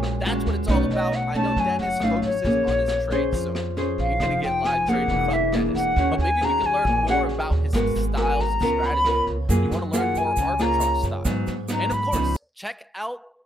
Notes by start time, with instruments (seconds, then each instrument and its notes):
Already playing: upright bass A#1, nylon-string guitar A#2 G#3 C#4 F#4
0.03 cross-stick, snare
0.25 nylon-string guitar G#3 C#4 F#4, snare
0.46 upright bass D#2, kick, snare
0.68 upright bass B1, nylon-string guitar B2 A3 C#4 D#4, kick, cross-stick, snare
0.90 upright bass B1, flute D#5, snare
1.12 flute F#5, cross-stick, snare
1.34 nylon-string guitar A3 C#4 D#4, flute A5, kick, snare
1.56 upright bass F#2, nylon-string guitar F#3, flute G#5, kick, snare
1.79 upright bass F#1, flute F#5, snare
2.00 upright bass G#1, nylon-string guitar A3 C#4 D#4, flute F5, cross-stick, snare
2.22 upright bass A1, flute C#5, kick, snare
2.44 upright bass A#1, nylon-string guitar A#3 C#4 G#4, kick, snare
2.67 upright bass A#1, snare
2.88 cross-stick, snare
3.10 nylon-string guitar C#4 G#4 C5, kick, snare
3.33 upright bass F2, nylon-string guitar F3, kick, snare
3.55 cross-stick, snare
3.77 nylon-string guitar C#4 G#4 C5, snare
3.98 upright bass A#1, flute F5, kick, snare
4.20 upright bass F1, nylon-string guitar F3 D#4 G#4 C5, kick, cross-stick, snare
4.43 upright bass F1, flute G5, snare
4.64 flute G#5, cross-stick, snare
4.86 nylon-string guitar A#3 D4 G#4, flute F#5, kick, snare
5.08 upright bass E1, nylon-string guitar E3, kick, snare
5.30 flute E5, snare
5.53 nylon-string guitar A#3 D4 G#4, cross-stick, snare
5.74 upright bass E1, flute F#5, kick, snare
5.96 upright bass D#2, nylon-string guitar D#3 C#4 F#4 G#4, kick, snare
6.18 upright bass D#2, flute G#5, snare
6.41 nylon-string guitar C#4 F#4 G#4, flute A#5, cross-stick, snare
6.63 flute G#5, kick, snare
6.85 upright bass A#1, nylon-string guitar A#2, kick, snare
7.07 nylon-string guitar C#4 F#4 G#4, flute F#5, cross-stick, snare
7.29 snare
7.51 upright bass D#2, kick, snare
7.73 upright bass G#1, nylon-string guitar G#3 B3 F#4 A#4, kick, cross-stick, snare
7.95 upright bass G#1, snare
8.16 nylon-string guitar B3 F#4 A#4, cross-stick, snare
8.21 flute G#5
8.39 flute A#5, kick, snare
8.61 upright bass C#2, nylon-string guitar C#3 B3 F4 A#4, kick, snare
8.83 flute B5, snare
9.05 nylon-string guitar B3 F4 A#4, cross-stick, snare
9.27 upright bass C#2, kick, snare
9.49 upright bass F#2, nylon-string guitar F#3 A#3 F4 G#4, kick, snare, shaker
9.71 upright bass F#2, snare, shaker
9.93 nylon-string guitar A#3 F4 G#4, flute F#5, cross-stick, snare, shaker
10.15 flute G#5, kick, snare, shaker
10.36 upright bass C#2, nylon-string guitar C#3, kick, snare, shaker
10.59 nylon-string guitar A#3 F4 G#4, flute A#5, cross-stick, snare, shaker
10.80 snare, shaker
11.03 upright bass F#2, kick, snare, shaker
11.25 nylon-string guitar G#2 F#3 B3 D#4, upright bass G#2, kick, cross-stick, snare, shaker
11.47 upright bass G#2, snare, shaker
11.68 nylon-string guitar F#3 B3 D#4, cross-stick, snare, shaker
11.74 flute A#5
11.91 flute B5, kick, snare, shaker
12.12 upright bass C#2, nylon-string guitar C#3 F3 B3 D#4, kick, snare, shaker